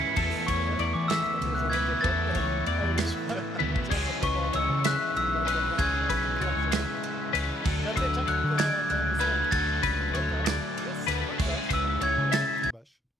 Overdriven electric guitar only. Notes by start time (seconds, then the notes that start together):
Already playing: C#3 G#3 C#4 E4
0.15 E3 A3 B3 E4
1.72 E3 A3 B3 E4
2.02 E3 A3 B3
2.06 E4
3.59 E3 A3 B3 E4
3.90 C#3 E3 G#3 C#4
5.45 C#3 E3 G#3 C#4
5.78 C#3 E3 G#3 C#4
7.33 C#3 E3 G#3 C#4
7.64 D3 F#3 A3 D4
9.19 F#3 A3 D4
9.24 D3
9.51 D3 F#3 A3 D4
11.07 D3 F#3 A3 D4
11.38 C#3 G#3 C#4 E4